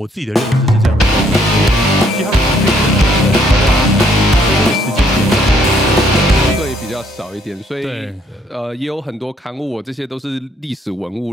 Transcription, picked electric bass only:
1.02 C1
1.17 C1
1.34 G#1
1.67 A#1
1.84 G1
2.34 C1
2.51 C1
2.68 C#1
2.84 C1
3.00 G1
3.17 C1
3.33 C1
3.50 C#1
3.67 C1
3.83 C1
4.00 G#1
4.33 A#1
4.50 G1
4.99 C1
5.16 C1
5.31 C#1
5.48 D#1
5.65 C1
6.13 G1
6.29 C1

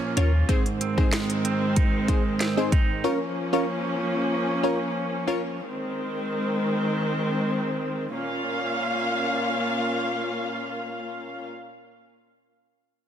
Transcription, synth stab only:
0.17 C#4 F4 A#4 C#5
0.49 C4 D#4 G#4 C5
0.97 C4 D#4 G#4 C5
2.08 C4 D#4 G#4 C5
2.57 C4 D#4 G#4 C5
3.04 C#4 F4 A#4 C#5
3.53 C#4 F4 A#4 C#5
4.63 C#4 F4 A#4 C#5
5.27 C#4 F4 A#4 C#5

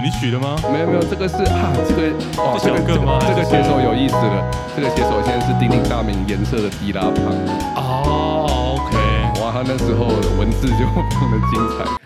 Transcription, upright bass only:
Already playing: B2
0.13 A#2
0.58 G#2
1.02 D#2
1.45 F2
1.89 D#2
2.33 C#2
2.77 B1
3.21 A#1
3.64 G#1
4.08 B1
4.52 D#2
4.96 C#2
5.41 B1
5.84 A#1
6.29 B1
6.58 muted upright bass stroke
6.72 D#2
7.02 muted upright bass stroke
7.17 F#2
7.60 E2
8.03 D#2
8.47 C#2
8.91 B1
9.35 A1
9.79 G#1
10.23 F#1
10.67 G#1
11.11 B1
11.55 C#2

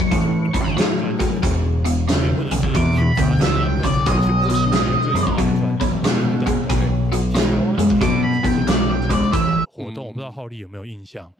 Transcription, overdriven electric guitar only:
0.11 A2 E3
0.54 A2 E3
0.77 A2 F#3
1.20 A2 F#3
1.43 E2 B2
1.85 E2 B2
2.08 E2 C#3
2.52 E2 C#3
2.74 E2 B2
3.17 E2 B2
3.40 E2 C#3
3.84 E2 C#3
4.06 B2 F#3
4.48 B2 F#3
4.72 B2 G#3
5.15 B2 G#3
5.38 B2 F#3
5.80 B2 F#3
6.04 B2 G#3
6.46 B2 G#3
6.69 B2 F#3
7.12 B2 F#3
7.35 B2 G#3
7.78 B2 G#3
8.01 B2 F#3
8.43 B2 F#3
8.67 B2 G#3
9.10 B2 G#3
9.32 A2 E3

